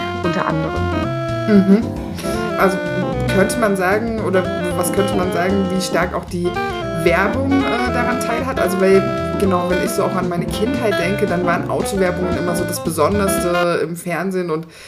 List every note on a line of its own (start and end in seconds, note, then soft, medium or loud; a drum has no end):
0.00 0.22 F#2 medium
0.00 0.22 F4 medium
0.06 snare soft
0.14 snare soft
0.23 0.49 C#2 medium
0.23 0.53 D#4 medium
0.23 kick soft
0.23 hi-hat pedal medium
0.23 ride medium
0.39 ride soft
0.49 0.75 D#2 medium
0.49 0.69 C#4 medium
0.49 kick soft
0.49 ride medium
0.67 0.94 F4 medium
0.76 1.01 F2 medium
0.76 kick soft
0.76 hi-hat pedal medium
0.76 ride medium
0.92 1.01 D3 medium
0.92 1.01 G3 medium
0.92 1.02 A#3 medium
0.92 1.01 C4 medium
0.92 1.05 D#4 medium
0.92 1.02 E4 medium
0.92 ride soft
1.02 1.28 C3 medium
1.02 1.97 E4 medium
1.02 kick soft
1.02 ride medium
1.28 1.54 A#2 medium
1.28 kick soft
1.28 hi-hat pedal medium
1.28 ride medium
1.55 1.69 A2 medium
1.70 muted upright bass stroke soft
1.70 snare medium
1.81 2.06 G2 medium
1.81 2.08 D3 medium
1.81 2.08 G3 medium
1.81 2.08 A#3 medium
1.81 2.08 C4 medium
1.81 2.08 E4 medium
1.81 snare medium
1.81 hi-hat pedal medium
1.96 kick medium
1.96 crash medium
2.07 2.16 F2 medium
2.07 kick soft
2.16 2.24 E2 medium
2.23 2.32 C2 medium
2.23 2.32 F3 medium
2.23 2.35 G3 medium
2.23 2.33 G3 medium
2.23 2.33 A3 medium
2.23 2.33 C4 medium
2.23 2.36 E4 medium
2.23 2.33 E4 medium
2.33 2.59 E2 medium
2.33 2.50 A3 medium
2.33 2.52 F4 loud
2.33 kick soft
2.33 hi-hat pedal soft
2.33 ride medium
2.49 2.61 G3 medium
2.49 2.62 E4 medium
2.49 ride soft
2.59 2.85 D2 medium
2.59 3.03 F3 medium
2.59 3.04 D4 medium
2.59 kick soft
2.59 ride medium
2.86 3.11 C2 medium
2.86 kick soft
2.86 hi-hat pedal medium
2.86 ride medium
3.01 3.11 D3 medium
3.01 3.15 E3 medium
3.01 3.11 A3 medium
3.01 3.11 B3 medium
3.01 3.14 C4 medium
3.01 3.12 C#4 medium
3.01 3.12 G4 medium
3.01 ride soft
3.12 3.38 B1 medium
3.12 3.29 D3 medium
3.12 3.28 B3 medium
3.12 kick soft
3.12 ride medium
3.28 3.63 F3 medium
3.28 4.03 D4 medium
3.28 snare medium
3.28 ride medium
3.38 3.64 D2 medium
3.38 3.53 D3 medium
3.38 3.53 A3 medium
3.38 3.53 B3 medium
3.38 3.53 C#4 medium
3.38 3.53 F4 medium
3.38 hi-hat pedal medium
3.54 kick soft
3.54 ride soft
3.65 3.90 E2 medium
3.65 kick soft
3.65 ride medium
3.91 4.16 G#2 medium
3.91 4.05 D3 medium
3.91 4.05 G3 medium
3.91 4.05 G#3 medium
3.91 4.05 C4 medium
3.91 4.06 E4 medium
3.91 kick soft
3.91 hi-hat pedal medium
3.91 ride medium
4.07 kick medium
4.07 ride soft
4.17 4.43 A2 medium
4.17 4.31 E3 medium
4.17 4.31 G3 medium
4.17 4.31 A3 medium
4.17 4.32 C4 medium
4.17 4.32 E4 medium
4.17 ride medium
4.34 4.46 E3 medium
4.34 4.46 C4 medium
4.34 ride soft
4.44 4.69 F2 medium
4.44 4.62 G3 medium
4.44 4.62 E4 medium
4.44 kick soft
4.44 hi-hat pedal medium
4.44 ride medium
4.60 4.72 F3 medium
4.60 4.73 D4 medium
4.70 4.96 G2 medium
4.70 4.96 E3 medium
4.70 4.97 C4 medium
4.70 kick soft
4.70 ride medium
4.85 4.95 E3 medium
4.85 4.95 G3 medium
4.85 4.95 A3 medium
4.85 4.95 C4 medium
4.85 4.95 D4 medium
4.96 5.22 A2 medium
4.96 5.15 E3 medium
4.96 5.15 C4 medium
4.96 kick soft
4.96 hi-hat pedal medium
4.96 ride medium
5.11 5.26 D3 medium
5.11 5.21 D#3 medium
5.11 5.21 F#3 medium
5.11 5.21 G#3 medium
5.11 5.26 A#3 medium
5.11 5.22 C4 medium
5.11 5.22 D4 medium
5.11 kick medium
5.11 ride soft
5.23 5.48 G#2 medium
5.23 5.42 C3 medium
5.23 5.41 G#3 medium
5.23 ride medium
5.40 6.18 D#3 medium
5.40 6.18 C4 medium
5.49 5.74 F2 medium
5.49 5.63 D#3 medium
5.49 5.63 F#3 medium
5.49 5.63 G#3 medium
5.49 5.63 C4 medium
5.49 5.63 D4 medium
5.49 kick soft
5.49 hi-hat pedal medium
5.49 ride medium
5.64 snare soft
5.64 ride soft
5.75 6.00 D#2 medium
5.75 kick soft
5.75 ride medium
5.91 6.01 D#3 medium
5.91 6.00 F#3 medium
5.91 6.01 G#3 medium
5.91 6.01 C4 medium
5.91 6.01 D4 medium
6.01 6.27 D2 medium
6.01 kick soft
6.01 hi-hat pedal soft
6.01 ride medium
6.28 6.53 G1 medium
6.28 kick soft
6.28 ride medium
6.44 6.54 A3 medium
6.44 6.54 F4 medium
6.54 6.79 A1 medium
6.54 6.72 A#3 medium
6.54 6.73 G4 medium
6.54 kick soft
6.54 hi-hat pedal medium
6.54 ride medium
6.70 6.83 A3 medium
6.70 6.84 F4 medium
6.70 kick medium
6.70 ride medium
6.80 7.06 A#1 medium
6.80 7.25 G3 medium
6.80 7.26 E4 medium
6.80 kick soft
7.07 7.32 D2 medium
7.07 kick soft
7.07 hi-hat pedal soft
7.07 ride medium
7.22 7.33 F3 medium
7.22 7.58 F#3 medium
7.22 7.58 G#3 medium
7.22 7.58 A#3 medium
7.22 7.58 C#4 medium
7.22 7.34 D4 medium
7.22 7.58 E4 medium
7.22 ride soft
7.33 7.58 F#2 medium
7.33 kick soft
7.33 ride medium
7.49 7.63 A#3 medium
7.49 7.62 F#4 medium
7.49 snare soft
7.59 7.84 C#2 medium
7.59 7.76 C#4 medium
7.59 7.75 G#4 loud
7.59 kick soft
7.59 hi-hat pedal medium
7.59 ride medium
7.74 7.88 A#3 medium
7.74 7.91 F#4 loud
7.74 ride soft
7.85 8.11 E2 medium
7.85 8.30 G#3 medium
7.85 kick soft
7.85 ride medium
7.89 8.32 E4 loud
8.02 8.11 F#3 medium
8.02 8.11 G#3 medium
8.02 8.11 A#3 medium
8.02 8.11 C#4 medium
8.02 8.12 E4 medium
8.12 8.20 F#2 medium
8.12 kick soft
8.12 hi-hat pedal medium
8.12 ride medium
8.20 8.29 E2 medium
8.27 8.37 C#2 medium
8.27 8.38 F#3 medium
8.27 8.39 D#4 medium
8.27 ride soft
8.37 8.63 F2 medium
8.37 kick soft
8.37 snare soft
8.37 ride medium
8.53 8.68 G3 medium
8.53 8.69 E4 medium
8.53 kick medium
8.64 8.79 G2 medium
8.64 8.83 A3 medium
8.64 8.84 F4 medium
8.64 kick soft
8.64 hi-hat pedal medium
8.64 ride medium
8.79 8.91 G3 medium
8.79 8.92 E4 medium
8.79 muted upright bass stroke soft
8.79 ride medium
8.90 9.16 C2 medium
8.90 9.46 G3 medium
8.90 9.47 E4 medium
8.90 kick soft
9.06 snare soft
9.17 9.42 E2 medium
9.17 kick soft
9.17 hi-hat pedal medium
9.17 ride medium
9.32 9.42 F3 medium
9.32 9.42 G3 medium
9.32 9.42 A3 medium
9.32 9.42 A#3 medium
9.32 9.42 D4 medium
9.32 ride soft
9.43 9.69 G2 medium
9.43 9.70 F3 medium
9.43 9.71 C4 medium
9.43 kick soft
9.43 ride medium
9.59 snare soft
9.69 9.84 D2 medium
9.69 9.88 F3 medium
9.69 9.88 D4 medium
9.69 kick soft
9.69 hi-hat pedal medium
9.69 ride medium
9.85 10.23 G3 medium
9.85 10.23 E4 medium
9.85 muted upright bass stroke soft
9.85 snare medium
9.85 ride medium
9.96 10.21 C2 medium
10.12 snare medium
10.22 10.47 E2 medium
10.22 snare medium
10.22 hi-hat pedal medium
10.38 10.73 F3 medium
10.38 10.73 G3 medium
10.38 10.73 A3 medium
10.38 10.73 C4 medium
10.38 10.73 E4 medium
10.38 mid tom medium
10.48 10.74 F2 medium
10.48 10.64 C4 medium
10.48 kick medium
10.48 crash medium
10.66 10.89 D4 medium
10.74 11.00 A#1 medium
10.74 kick soft
10.74 snare medium
10.74 hi-hat pedal soft
10.74 ride medium
10.91 11.04 E4 loud
11.00 11.26 C2 medium
11.00 11.43 D4 medium
11.00 kick soft
11.00 ride medium
11.27 11.52 A1 medium
11.27 kick soft
11.27 snare medium
11.27 hi-hat pedal medium
11.27 ride medium
11.42 11.52 D3 medium
11.42 11.52 A3 medium
11.42 11.53 B3 medium
11.42 11.53 C4 medium
11.42 11.52 C#4 medium
11.42 11.53 F4 medium
11.53 11.79 B1 medium
11.53 11.67 D3 medium
11.53 11.67 A3 medium
11.53 11.68 B3 medium
11.53 11.68 C#4 medium
11.53 11.68 F4 medium
11.53 kick soft
11.53 ride medium
11.79 12.05 D2 medium
11.79 11.95 B3 medium
11.79 kick soft
11.79 snare medium
11.79 hi-hat pedal soft
11.79 ride medium
11.95 12.24 D4 medium
11.95 kick medium
11.95 ride soft
12.05 12.31 E2 medium
12.05 kick soft
12.05 ride medium
12.21 12.31 E3 medium
12.21 12.31 G#3 medium
12.21 12.31 C4 medium
12.21 12.31 D4 medium
12.21 12.37 E4 loud
12.21 12.31 A#4 medium
12.31 12.57 G#2 medium
12.31 12.75 D4 medium
12.31 kick soft
12.31 snare medium
12.31 hi-hat pedal medium
12.31 ride medium
12.47 12.57 G3 medium
12.47 12.57 A3 medium
12.47 12.58 C4 medium
12.47 12.58 E4 medium
12.47 12.58 G4 medium
12.47 ride soft
12.58 12.84 A2 medium
12.58 kick soft
12.58 ride medium
12.75 12.85 C4 medium
12.85 13.10 G2 medium
12.85 kick soft
12.85 snare medium
12.85 hi-hat pedal medium
12.85 ride medium
13.01 ride soft
13.11 13.36 E2 medium
13.11 13.26 D4 medium
13.11 kick soft
13.11 ride medium
13.26 13.36 G3 medium
13.26 13.36 A3 medium
13.26 13.36 C4 medium
13.26 13.51 E4 medium
13.26 13.36 E4 medium
13.26 13.36 G4 medium
13.37 13.62 D2 medium
13.37 kick soft
13.37 snare medium
13.37 hi-hat pedal soft
13.37 ride medium
13.53 13.63 F4 loud
13.53 ride soft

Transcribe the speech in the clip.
unter anderem. Mhm. Also könnte man sagen, oder was könnte man sagen, wie stark auch die Werbung äh, daran teilhat? Also, weil, genau, wenn ich so auch an meine Kindheit denke, dann waren Autowerbungen immer so das Besonderste im Fernsehen und